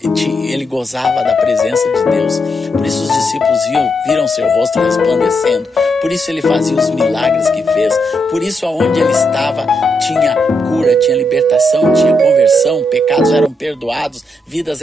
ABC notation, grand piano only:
X:1
M:4/4
L:1/16
Q:"Swing 16ths" 1/4=89
K:E
V:1 name="Grand piano"
z6 f e d c B A c4 | z2 a2 e2 f2 d2 e2 (3=c2 B2 A2 | B2 c4 B2 (3d2 c2 e2 (3d2 d2 =c2 | A2 z2 B =c e3 g f2 e c3 |
z6 [E,G,B,DF]2 z6 [E,A,B,Cg]2 |]
V:2 name="Grand piano" clef=bass
[E,G,D]2 z8 z2 [E,G,=D]4 | [A,,G,C]2 z8 z2 [=F,A,E]2 z2 | z6 [E,G,D]8 z2 | z4 [A,,F,=C]8- [A,,F,C]2 [A,,F,C]2 |
z16 |]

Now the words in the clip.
ele gozava da presença de Deus. Por isso os discípulos viram, viram seu rosto resplandecendo. Por isso ele fazia os milagres que fez. Por isso aonde ele estava tinha cura, tinha libertação, tinha conversão, pecados eram perdoados, vidas